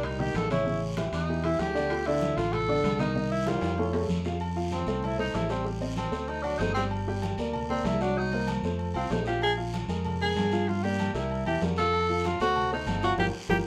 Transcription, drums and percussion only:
0.03 high conga soft
0.03 low conga medium
0.03 high timbale loud
0.03 long guiro medium
0.20 high conga soft
0.34 high conga medium
0.34 high timbale medium
0.34 low timbale medium
0.34 short guiro medium
0.50 high conga medium
0.50 high timbale medium
0.50 short guiro medium
0.66 high conga soft
0.66 long guiro medium
0.82 high conga soft
0.97 high conga loud
0.97 high timbale loud
0.97 low timbale medium
0.97 short guiro medium
1.13 high conga soft
1.13 high timbale medium
1.13 short guiro medium
1.28 high conga soft
1.28 long guiro medium
1.44 high conga soft
1.44 high timbale medium
1.59 high conga medium
1.59 low timbale medium
1.59 short guiro medium
1.75 high conga soft
1.75 short guiro medium
1.90 high conga soft
1.90 high timbale loud
1.90 long guiro medium
2.06 high conga soft
2.06 high timbale medium
2.21 high conga loud
2.21 low timbale medium
2.21 short guiro medium
2.37 high conga soft
2.37 high timbale medium
2.37 short guiro medium
2.53 high conga soft
2.53 low conga medium
2.53 high timbale loud
2.53 long guiro medium
2.68 high conga soft
2.68 low conga medium
2.84 high conga medium
2.84 high timbale medium
2.84 low timbale medium
2.84 short guiro medium
2.99 high timbale medium
2.99 short guiro medium
3.16 long guiro medium
3.46 high conga loud
3.46 high timbale loud
3.46 short guiro medium
3.61 high conga soft
3.61 high timbale loud
3.61 short guiro medium
3.78 high timbale medium
3.78 long guiro medium
3.93 high conga soft
3.93 low timbale loud
4.09 high conga medium
4.09 short guiro medium
4.25 high conga soft
4.25 low timbale medium
4.25 short guiro medium
4.40 low agogo loud
4.40 long guiro medium
4.56 high conga soft
4.71 high conga loud
4.71 low timbale medium
4.71 low agogo medium
4.71 short guiro medium
4.87 high conga soft
4.87 low agogo medium
4.87 short guiro medium
5.03 high conga soft
5.03 low conga medium
5.03 low agogo loud
5.03 long guiro medium
5.19 high conga soft
5.19 low conga medium
5.34 high conga medium
5.34 low timbale medium
5.34 low agogo medium
5.34 short guiro medium
5.49 low agogo medium
5.49 short guiro medium
5.64 high conga soft
5.64 long guiro medium
5.81 high conga soft
5.81 low agogo medium
5.96 high conga loud
5.96 low timbale medium
5.96 low agogo loud
5.96 short guiro medium
6.12 short guiro medium
6.28 high conga soft
6.28 low agogo medium
6.28 long guiro medium
6.44 high conga soft
6.44 low agogo loud
6.59 high conga medium
6.59 low timbale medium
6.59 short guiro medium
6.75 high conga soft
6.75 low agogo medium
6.75 short guiro medium
6.91 high conga soft
6.91 low agogo loud
6.91 long guiro medium
7.07 high conga soft
7.22 high conga loud
7.22 low timbale medium
7.22 low agogo medium
7.22 short guiro medium
7.38 high conga soft
7.38 low agogo medium
7.38 short guiro medium
7.53 high conga soft
7.53 low conga medium
7.53 low agogo loud
7.53 long guiro medium
7.70 high conga soft
7.70 low conga medium
7.85 high conga medium
7.85 low timbale medium
7.85 low agogo loud
7.85 short guiro medium
8.01 low agogo medium
8.01 short guiro medium
8.16 high conga soft
8.16 long guiro medium
8.32 high conga soft
8.32 low agogo medium
8.47 high conga loud
8.47 low timbale medium
8.47 low agogo loud
8.47 short guiro medium
8.64 high conga soft
8.64 short guiro medium
8.79 high conga soft
8.79 low agogo medium
8.79 long guiro medium
8.94 high conga soft
8.94 low agogo loud
9.10 high conga medium
9.10 low timbale medium
9.10 short guiro medium
9.26 low agogo medium
9.26 short guiro medium
9.42 high conga soft
9.42 low agogo loud
9.42 long guiro medium
9.58 high conga soft
9.73 high conga loud
9.73 low timbale medium
9.73 low agogo medium
9.73 short guiro medium
9.89 high conga soft
9.89 low agogo medium
9.89 short guiro medium
10.05 high conga soft
10.05 low conga medium
10.05 low agogo loud
10.05 long guiro medium
10.21 high conga soft
10.36 high conga medium
10.36 low timbale medium
10.36 low agogo loud
10.36 short guiro medium
10.52 low agogo medium
10.52 short guiro medium
10.67 high conga soft
10.67 long guiro medium
10.84 low agogo medium
10.99 high conga medium
10.99 low timbale medium
10.99 low agogo loud
10.99 short guiro medium
11.15 high conga soft
11.15 short guiro medium
11.30 high conga soft
11.30 low agogo medium
11.30 long guiro medium
11.46 high conga soft
11.46 low agogo loud
11.61 high conga medium
11.61 low timbale medium
11.61 short guiro medium
11.76 low agogo medium
11.76 short guiro medium
11.93 high conga soft
11.93 low agogo loud
11.93 long guiro medium
12.24 high conga loud
12.24 low timbale medium
12.24 low agogo medium
12.24 short guiro medium
12.40 high conga soft
12.40 low agogo medium
12.40 short guiro medium
12.56 high conga soft
12.56 low conga medium
12.56 low agogo loud
12.56 long guiro medium
12.72 high conga soft
12.87 high conga medium
12.87 low timbale medium
12.87 low agogo loud
12.87 short guiro medium
13.02 high conga medium
13.02 low agogo medium
13.02 short guiro medium
13.18 high conga loud
13.18 high timbale loud
13.18 long guiro loud
13.49 high conga loud
13.49 high timbale loud
13.49 long guiro loud

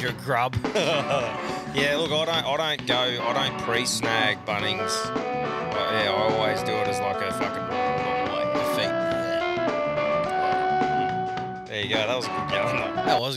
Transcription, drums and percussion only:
0.08 kick loud
0.08 closed hi-hat medium
0.08 muted conga medium
0.26 closed hi-hat soft
0.37 closed hi-hat medium
0.53 kick medium
0.53 closed hi-hat soft
0.64 snare loud
0.64 high conga medium
0.82 closed hi-hat soft
0.94 open hi-hat medium
0.94 muted conga soft
0.94 low conga medium
1.09 closed hi-hat medium
1.20 kick medium
1.20 closed hi-hat medium
1.38 closed hi-hat soft
1.49 kick medium
1.49 closed hi-hat medium
1.49 muted conga medium
1.67 closed hi-hat soft
1.78 snare loud
1.78 high conga medium
1.94 closed hi-hat soft
1.94 high conga medium
2.06 kick medium
2.06 closed hi-hat medium
2.23 snare soft
2.23 closed hi-hat medium
2.34 kick loud
2.34 closed hi-hat medium
2.34 muted conga medium
2.52 closed hi-hat soft
2.63 closed hi-hat medium
2.79 kick loud
2.79 closed hi-hat soft
2.90 snare loud
2.90 high conga medium
3.07 closed hi-hat soft
3.19 open hi-hat medium
3.19 muted conga soft
3.34 closed hi-hat medium
3.46 kick loud
3.46 closed hi-hat medium
3.64 closed hi-hat soft
3.74 kick medium
3.74 closed hi-hat medium
3.74 muted conga medium
3.91 closed hi-hat medium
4.03 snare loud
4.03 high conga medium
4.20 closed hi-hat soft
4.20 high conga medium
4.32 closed hi-hat medium
4.48 snare soft
4.48 closed hi-hat soft
4.59 kick loud
4.59 crash loud
4.59 muted conga medium
4.77 closed hi-hat soft
4.87 closed hi-hat medium
5.04 kick medium
5.04 closed hi-hat soft
5.16 snare loud
5.16 high conga medium
5.33 closed hi-hat soft
5.44 open hi-hat medium
5.44 low conga medium
5.61 closed hi-hat medium
5.72 kick loud
5.72 closed hi-hat medium
5.89 closed hi-hat soft
6.00 kick medium
6.00 closed hi-hat medium
6.00 muted conga medium
6.17 closed hi-hat soft
6.29 snare loud
6.29 high conga medium
6.46 high conga medium
6.57 kick medium
6.57 closed hi-hat medium
6.75 snare soft
6.75 closed hi-hat soft
6.85 kick loud
6.85 closed hi-hat medium
6.85 muted conga medium
7.13 closed hi-hat medium
7.30 kick medium
7.30 closed hi-hat soft
7.41 snare loud
7.41 high conga medium
7.59 closed hi-hat soft
7.71 open hi-hat medium
7.71 muted conga soft
7.86 closed hi-hat medium
7.98 kick loud
7.98 closed hi-hat loud
7.98 low conga medium
8.15 closed hi-hat soft
8.26 kick loud
8.26 closed hi-hat medium
8.26 muted conga medium
8.43 closed hi-hat soft
8.55 snare loud
8.55 high conga medium
8.71 closed hi-hat soft
8.71 high conga medium
8.83 closed hi-hat medium
9.00 snare soft
9.00 closed hi-hat soft
9.11 kick loud
9.11 closed hi-hat medium
9.11 muted conga medium
9.28 closed hi-hat soft
9.40 closed hi-hat medium
9.56 kick medium
9.56 closed hi-hat soft
9.67 snare loud
9.67 high conga medium
9.84 closed hi-hat soft
9.96 open hi-hat medium
9.96 low conga loud
10.12 closed hi-hat medium
10.24 kick loud
10.24 closed hi-hat medium
10.42 closed hi-hat soft
10.52 kick loud
10.52 closed hi-hat medium
10.52 muted conga medium
10.69 closed hi-hat soft
10.81 snare loud
10.81 high conga medium
10.98 closed hi-hat soft
10.98 high conga medium
11.09 kick medium
11.09 closed hi-hat medium
11.26 snare soft
11.26 closed hi-hat soft
11.37 kick loud
11.37 closed hi-hat medium
11.37 muted conga medium
11.56 closed hi-hat soft
11.66 closed hi-hat medium
11.83 kick medium
11.83 closed hi-hat soft
11.93 snare loud
11.93 high conga medium
12.12 closed hi-hat soft
12.22 open hi-hat medium
12.22 muted conga soft
12.39 closed hi-hat medium
12.50 kick loud
12.50 closed hi-hat medium
12.50 low conga medium
12.77 kick loud
12.77 closed hi-hat medium
12.77 muted conga medium
12.96 closed hi-hat soft
13.05 snare loud
13.05 high conga medium

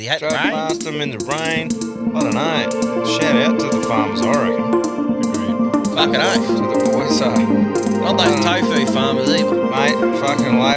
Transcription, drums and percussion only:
0.30 closed hi-hat medium
0.69 closed hi-hat medium
0.81 closed hi-hat medium
1.20 closed hi-hat medium
1.31 closed hi-hat medium
1.38 closed hi-hat soft
1.45 closed hi-hat soft
1.51 closed hi-hat soft
1.70 closed hi-hat medium
1.81 closed hi-hat medium
2.21 closed hi-hat medium
2.32 closed hi-hat medium
2.71 closed hi-hat medium
2.82 closed hi-hat medium
3.22 closed hi-hat medium
3.72 closed hi-hat medium
3.83 closed hi-hat medium
4.22 closed hi-hat medium
4.34 closed hi-hat medium
4.73 closed hi-hat medium
4.84 closed hi-hat medium
5.23 closed hi-hat medium
5.34 closed hi-hat medium
5.74 closed hi-hat medium
5.85 closed hi-hat medium
6.24 closed hi-hat soft
6.26 closed hi-hat soft
6.29 closed hi-hat soft
6.31 closed hi-hat soft
6.33 closed hi-hat soft
6.35 closed hi-hat medium
6.74 closed hi-hat soft
6.80 closed hi-hat soft
6.86 closed hi-hat medium
6.93 closed hi-hat soft
7.18 closed hi-hat soft
7.36 closed hi-hat medium
7.75 closed hi-hat soft
7.78 closed hi-hat soft
7.83 closed hi-hat soft
7.87 closed hi-hat medium
7.91 closed hi-hat soft
7.95 closed hi-hat soft
8.26 closed hi-hat soft
8.28 closed hi-hat soft
8.33 closed hi-hat soft
8.37 closed hi-hat medium
8.42 closed hi-hat soft
8.45 closed hi-hat soft
8.76 closed hi-hat soft
8.87 closed hi-hat medium
9.27 closed hi-hat soft
9.38 closed hi-hat medium
9.77 closed hi-hat soft
9.88 closed hi-hat medium
10.28 closed hi-hat soft
10.39 closed hi-hat medium

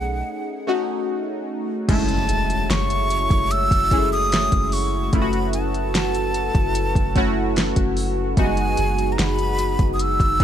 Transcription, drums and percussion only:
1.89 kick loud
1.89 closed hi-hat medium
1.89 crash loud
2.09 closed hi-hat soft
2.29 closed hi-hat medium
2.50 closed hi-hat soft
2.70 snare loud
2.70 closed hi-hat medium
2.90 closed hi-hat soft
3.10 closed hi-hat medium
3.30 kick loud
3.30 closed hi-hat medium
3.51 closed hi-hat medium
3.71 kick medium
3.71 closed hi-hat medium
3.91 kick medium
3.91 closed hi-hat medium
4.32 snare loud
4.32 closed hi-hat medium
4.52 kick medium
4.52 closed hi-hat medium
4.72 open hi-hat medium
5.13 kick loud
5.13 closed hi-hat medium
5.33 closed hi-hat soft
5.53 closed hi-hat medium
5.74 closed hi-hat soft
5.95 snare loud
5.95 closed hi-hat medium
6.15 closed hi-hat soft
6.34 closed hi-hat medium
6.55 kick loud
6.55 closed hi-hat medium
6.75 closed hi-hat medium
6.95 kick medium
6.95 closed hi-hat medium
7.16 kick medium
7.16 closed hi-hat soft
7.56 snare loud
7.56 closed hi-hat medium
7.76 kick medium
7.76 closed hi-hat medium
7.97 open hi-hat medium
8.37 kick loud
8.37 closed hi-hat medium
8.57 closed hi-hat medium
8.77 closed hi-hat medium
8.99 closed hi-hat soft
9.19 snare loud
9.19 closed hi-hat medium
9.39 closed hi-hat soft
9.59 closed hi-hat medium
9.79 kick loud
9.79 closed hi-hat medium
9.99 closed hi-hat medium
10.20 kick medium
10.20 closed hi-hat medium
10.40 kick medium
10.40 closed hi-hat soft

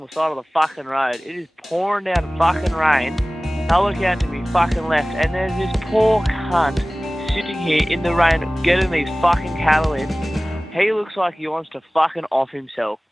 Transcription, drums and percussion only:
0.12 closed hi-hat medium
0.62 closed hi-hat soft
1.13 closed hi-hat medium
1.64 closed hi-hat medium
2.15 kick loud
2.15 closed hi-hat medium
2.42 open hi-hat medium
2.66 kick loud
2.66 snare medium
2.66 closed hi-hat medium
2.93 open hi-hat medium
3.18 kick loud
3.18 closed hi-hat medium
3.44 open hi-hat medium
3.69 kick loud
3.69 snare loud
3.69 closed hi-hat medium
3.95 open hi-hat medium
4.20 kick loud
4.20 closed hi-hat medium
4.46 open hi-hat medium
4.71 kick loud
4.71 snare medium
4.71 closed hi-hat medium
4.98 open hi-hat medium
5.23 kick loud
5.23 closed hi-hat medium
5.49 open hi-hat medium
5.74 kick loud
5.74 snare loud
5.74 closed hi-hat medium
6.00 open hi-hat medium
6.26 kick loud
6.26 closed hi-hat medium
6.52 open hi-hat medium
6.77 kick loud
6.77 snare loud
6.77 closed hi-hat medium
7.03 open hi-hat medium
7.29 kick medium
7.29 closed hi-hat medium
7.54 open hi-hat medium
7.80 kick loud
7.80 snare medium
7.80 closed hi-hat medium
8.05 open hi-hat medium
8.30 kick loud
8.30 closed hi-hat medium
8.57 open hi-hat medium
8.81 kick medium
8.81 snare loud
8.81 closed hi-hat medium
9.06 open hi-hat medium
9.32 kick medium
9.32 snare soft
9.46 snare soft
9.71 snare medium
9.84 kick loud
9.84 snare medium
9.97 snare medium
10.10 snare medium
10.23 snare medium
10.36 snare medium

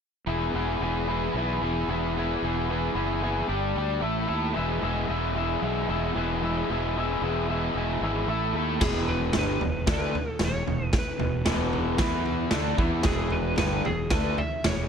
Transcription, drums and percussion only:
8.81 kick medium
8.81 snare loud
8.81 floor tom medium
8.81 crash loud
9.08 floor tom medium
9.33 snare loud
9.33 floor tom medium
9.61 floor tom medium
9.87 kick loud
9.87 snare loud
9.87 floor tom medium
10.15 floor tom medium
10.39 snare loud
10.39 floor tom medium
10.68 floor tom medium
10.93 kick loud
10.93 snare medium
10.93 floor tom medium
11.20 floor tom medium
11.46 snare loud
11.46 floor tom medium
11.73 floor tom medium
11.98 kick loud
11.98 snare loud
11.98 floor tom medium
12.26 floor tom medium
12.51 snare loud
12.51 floor tom medium
12.78 kick medium
12.78 floor tom medium
13.03 kick medium
13.03 snare loud
13.03 floor tom medium
13.30 floor tom medium
13.58 snare loud
13.58 floor tom medium
13.85 floor tom medium
14.10 kick loud
14.10 snare loud
14.10 floor tom medium
14.38 floor tom medium
14.64 snare loud
14.64 floor tom medium

